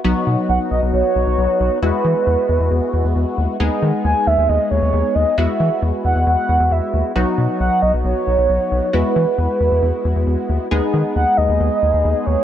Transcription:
X:1
M:4/4
L:1/16
Q:1/4=135
K:Bmix
V:1 name="Soft synth lead"
z4 f2 d2 c8 | B12- B2 z2 | z4 g2 e2 d2 c4 d2 | e4 z2 f2 f4 e3 z |
z4 f2 d2 c8 | B12- B2 z2 | z4 f2 d8 c2 |]
V:2 name="Analog polysynth"
[F,B,DF]16 | [G,B,EF]16 | [G,B,DG]16 | [G,B,EF]16 |
[F,B,DF]16 | [G,B,EF]16 | [G,B,DG]16 |]
V:3 name="Analog synth bass" clef=bass
B,,, z B,, z B,,, z B,,, B,,, B,,, z B,,, B,,, B,,, z B,,, z | E,, z E, z E,, z E,, E,, E,, z E,, E,, E,, z D,, z | D,, z D, z D,, z D,, D,, D,, z D,, D,, D,, z D,, z | E,, z E, z E,, z E,, E,, E,, z E,, E,, E,, z D,, z |
B,,, z B,, z B,,, z B,,, B,,, B,,, z B,,, B,,, B,,, z B,,, z | E,, z E, z E,, z E,, E,, E,, z E,, E,, E,, z D,, z | D,, z D, z D,, z D,, D,, D,, z D,, D,, D,, z D,, z |]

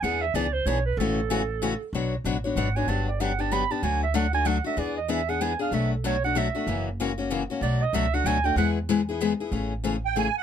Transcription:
X:1
M:3/4
L:1/8
Q:"Swing" 1/4=190
K:A
V:1 name="Accordion"
z6 | z6 | z6 | z6 |
z6 | z6 | z6 | z6 |
z6 | z6 | z3 =g ^g f |]
V:2 name="Clarinet"
f e d =c ^c B | A6 | z4 f g | a d f a b a |
g e f g f e | d ^d e f g =f | e A c f e2- | e z4 z |
d ^d e f g =g | f z4 z | z6 |]
V:3 name="Steel-string acoustic guitar"
[E,B,DG] z [E,B,DG] z [E,B,DG] z | [C,E,A,CF] z [C,E,A,CF] z [C,E,A,CF] z | [B,,F,B,DFc] z [B,,F,B,DFc] [B,DFc] [B,,F,B,DFc] [B,DFc] | [D,F,B,D=G] z [D,F,B,DG] [B,DG] [D,F,B,DG] [B,DG] |
[D,F,A,DF] z [D,F,A,DF] [A,DF] [D,F,A,DF] [A,DF] | [E,B,DG] z [E,B,DG] [B,DG] [E,B,DG] [B,DG] | [B,,F,A,DF] z [B,,F,A,DF] [A,DF] [B,,F,A,DF] [A,DF] | [C,E,^A,CF] z [C,E,A,CF] [A,CF] [C,E,A,CF] [A,CF] |
[B,,F,A,DF] z [B,,F,A,DF] [A,DF] [B,,F,A,DF] [A,DF] | [E,G,B,EG] z [E,G,B,EG] [B,EG] [E,G,B,EG] [B,EG] | [C,E,A,CG] z [C,E,A,CG] z [C,E,A,CG] z |]
V:4 name="Upright bass" clef=bass
E,,2 C,,2 B,,,2 | A,,,6 | B,,,2 A,,,2 G,,,2 | =G,,,6 |
D,,6 | E,,6 | B,,,6 | F,,,6 |
B,,,2 C,,2 D,,2 | E,,6 | A,,,6 |]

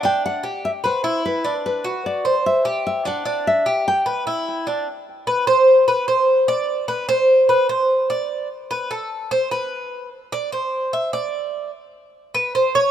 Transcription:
X:1
M:4/4
L:1/16
Q:1/4=149
K:G
V:1 name="Nylon-string guitar"
g2 f4 e2 c4 B3 z | B4 d4 e4 e2 f2- | f2 e4 g8 z2 | z16 |
z16 | z16 | z16 | z16 |]
V:2 name="Cuban tres"
D4 G4 B2 E4 D2- | D2 F4 c4 G4 D2 | D4 G4 B2 E4 D2 | z4 B2 c4 B2 c4 |
d4 B2 c4 B2 c4 | d4 z2 B2 A4 c2 B2- | B4 z2 d2 c4 e2 d2- | d4 z6 B2 c2 ^c2 |]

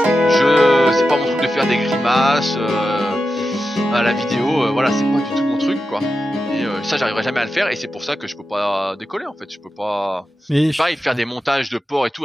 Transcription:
X:1
M:4/4
L:1/16
Q:"Swing" 1/4=106
K:E
V:1 name="Flugelhorn"
B12 z4 | z16 | z16 | z16 |
z16 |]
V:2 name="Cello"
E12- E2 z2 | z16 | z16 | z16 |
z16 |]
V:3 name="Five-string banjo"
[G,G]2 E2 G2 E2 B,2 E2 G2 E2 | z16 | z16 | z16 |
z16 |]
V:4 name="Steel-string acoustic guitar"
[E,G,B,GB]2 [G,B,GB]2 [E,G,B,GB]2 [G,B,GB] [B,GB]2 [B,GB] [G,B,GB]2 [E,G,B,GB]2 [G,B,GB]2 | [E,G,B,Gc]4 [E,G,B,Gc]2 [G,B,Gc] [B,Gc]2 [B,Gc] [G,B,Gc]2 [E,G,B,Gc]2 [G,B,Gc] [B,Gc] | [C,G,CDc]4 [C,G,CDc]2 [G,CDc] [CDc]2 [CDc] [G,CDc]2 [C,G,CDc]2 [G,CDc] [CDc] | [E,G,B,Gc]16- |
[E,G,B,Gc]16 |]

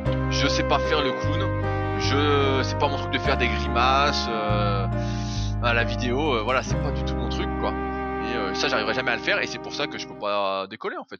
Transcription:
X:1
M:4/4
L:1/16
Q:1/4=70
K:Cm
V:1 name="Flugelhorn"
c8 G4 E2 F2- | F12 z4 | G16 |]
V:2 name="Cello section"
C4 E12 | z16 | E16 |]
V:3 name="Steel-string acoustic guitar"
[C,G]2 E2 G2 E2 G2 E2 C2 E2 | [D,F]2 D2 F2 D2 F2 D2 A,2 C D | [C,E,CEG]16 |]
V:4 name="Grand piano"
[G,CEc]2 [G,CEc]2 [G,CEB]4 [G,CEc]4 [G,CEB]4 | [A,DFd]2 [A,DFA]2 [A,DFA]4 [A,DFd]4 [A,DFd]4 | [G,Ec]16 |]
V:5 name="Grand piano" clef=bass
C,6 z8 z2 | D,6 z8 z2 | C,,16 |]
V:6 name="Fingered electric bass" clef=bass
C,,4- C,, z G,,,4 G,,,6 | D,,4- D,, z B,,,4 A,,,6 | C,,16 |]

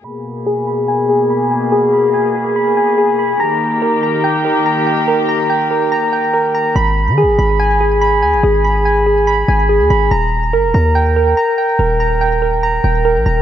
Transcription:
X:1
M:4/4
L:1/16
Q:1/4=143
K:G#m
V:1 name="Synth keys"
b4 G2 b2 g2 G2 b2 g2 | G2 b2 g2 G2 b2 g2 G2 b2 | a4 A2 a2 =g2 A2 a2 g2 | A2 a2 =g2 A2 a2 g2 A2 a2 |
b4 G2 b2 g2 G2 b2 g2 | G2 b2 g2 G2 b2 g2 G2 b2 | a4 A2 a2 =g2 A2 a2 g2 | A2 a2 =g2 A2 a2 g2 A2 a2 |]
V:2 name="String section"
[B,,A,G]16- | [B,,A,G]16 | [D,A,=G]16- | [D,A,=G]16 |
z16 | z16 | z16 | z16 |]
V:3 name="808-style bass" clef=bass
z16 | z16 | z16 | z16 |
G,,,3 D,3/2 G,,,3/2 G,,,8 D,, G,,, | G,,,8- G,,,2 G,,,3 D,, G,,,2 | D,,,4 =G,,, D,,, D,,6 z4 | D,,,8- D,,,2 D,,,3 A,,, D,,,2 |]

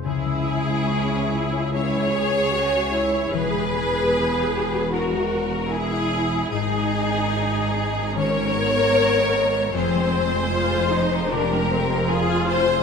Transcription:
X:1
M:4/4
L:1/16
Q:1/4=76
K:C#dor
V:1 name="Violin section"
G8 c8 | B8 A4 G4 | G8 c8 | =c8 A4 _A2 c2 |]
V:2 name="Harp"
[C,_A,_A_a] G, c G c' e G c C G, c G c' e G c | E, G, B,3 f2 F E G,4 f3 | G,, G,3 g d3 D, G,4 d2 B | =F,, _A, =c2 =c' =f2 c =C, A, c _A c' f A2 |]
V:3 name="Violin section"
E8 G8 | G8 F4 E4 | D8 A8 | _A8 =G4 =F2 A2 |]
V:4 name="Viola section"
E4 C2 E2 E2 G2 F2 E2 | G2 G6 F4 E4 | D8 C2 B,6 | =C4 =F2 D2 =D2 C2 F4 |]
V:5 name="Cello section" clef=bass
C,,16 | E,,16 | G,,16 | =F,,16 |]
V:6 name="Double bass section" clef=bass
C,,16 | E,,,16 | G,,,16 | =F,,,16 |]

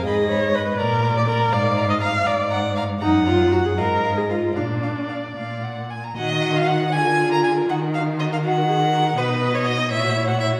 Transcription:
X:1
M:6/8
L:1/16
Q:3/8=80
K:Bbphr
V:1 name="Violin"
c'2 c'2 c'2 b2 b2 b2 | b2 b2 b2 b2 b2 b2 | b2 b2 b2 f2 f2 f2 | f2 f2 f2 f2 g2 a b |
e3 f g2 a3 b a2 | g2 f2 e f g6 | =B3 d ^d2 _f3 g f2 |]
V:2 name="Violin"
e6 =d6 | f6 f2 g2 f2 | g6 e6 | =d8- d z3 |
g e g e g e A B A B A B | G B G B G B G B G B G B | ^F ^D F D F D _F G F G F G |]
V:3 name="Viola"
A2 d2 c2 B3 =d B2 | =d3 e f2 d4 z2 | E2 F2 G A B3 A F2 | =D6 z6 |
G6 F6 | E6 G2 A2 B2 | ^d6 _d6 |]
V:4 name="Cello" clef=bass
A,,6 B,,6 | A,,6 A,,6 | G,,6 A,,6 | B,,6 B,,6 |
E,6 =D,6 | E,12 | =B,,6 _B,,6 |]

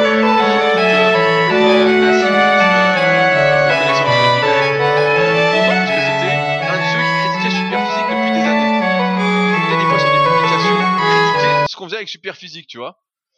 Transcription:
X:1
M:4/4
L:1/16
Q:1/4=82
K:Amix
V:1 name="Violin"
z a f2 ^g a b2 a g f e f2 a2 | ^g f e f g c' b2 a g f g a4 | ^g a f2 g a b2 a g f e f2 a2 | f2 d'2 c'8 b2 ^g2 |]
V:2 name="Violin"
c B c d e2 c2 d2 f6- | f4 e2 d2 c2 B2 c d e f | e4 c4 A2 B2 c2 d2 | c B ^G2 A B c2 B A G F G2 B2 |]
V:3 name="Viola"
A8 F4 d4 | c4 B4 A8 | z16 | z16 |]
V:4 name="Cello" clef=bass
A,2 ^G,2 F,2 E,2 A,4 G,2 F,2 | E,2 D,2 C,2 B,,2 C,2 D,2 E,2 F,2 | C,2 D,2 E,4 F,2 ^G,2 A,4 | F,4 E,2 D,2 E,2 F,2 E,2 D,2 |]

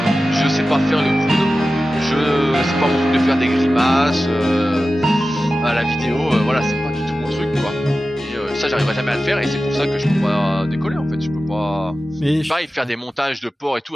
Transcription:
X:1
M:4/4
L:1/16
Q:1/4=96
K:Eb
V:1 name="Clean electric guitar"
f2 f4 g2 b2 g2 b4 | f8 z8 | b c' b a g a g f e2 a6- | a2 z12 z2 |
z16 |]
V:2 name="Steel-string acoustic guitar"
[A,B,CAe]2 [CAe]2 [B,CAe]2 [CAe]2 [E,G,B,EGe]2 [B,EGe]2 [B,EGe]2 [B,EGe]2 | [F,CEAe]2 [EAe]2 [CEAe]2 [EAe]2 [F,CEAe]2 [EAe]2 [CEAe]2 [EAe]2 | [E,A,B,EAc]2 [B,EAc]2 [B,EAc]2 [B,EAc]2 [E,A,B,EAc]2 [B,EAc]2 [B,EAc]2 [B,EAc]2 | [_DFAe]2 [FAe]2 [DFAe]2 [FAe]2 [DFAe]2 [FAe]2 [DFAe]2 [FAe]2 |
[E,G,B,EGe]16 |]
V:3 name="Overdriven electric guitar"
[A,CEA]8 [E,G,B,EG]8 | [F,CFA]16 | z16 | z16 |
z16 |]
V:4 name="Fingered electric bass" clef=bass
A,,,2 A,,,6 E,,8 | F,,2 F,,6 F,,8 | E,,2 E,,6 E,,8 | _D,,2 D,,6 D,,8 |
E,,16 |]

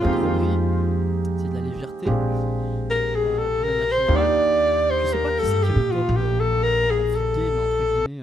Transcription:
X:1
M:4/4
L:1/16
Q:"Swing" 1/4=60
K:Eblyd
V:1 name="Alto saxophone"
F4 z6 z B _A =A B c | d3 c B A G F G A B _A =A4 |]
V:2 name="Upright piano"
[_A,B,CEG]8 [A,CDFG]8 | [B,DEFG]16 |]
V:3 name="Upright bass" clef=bass
F,,6 z2 B,,,8 | E,,4- (3E,,2 G,,2 B,,2 B,,,8 |]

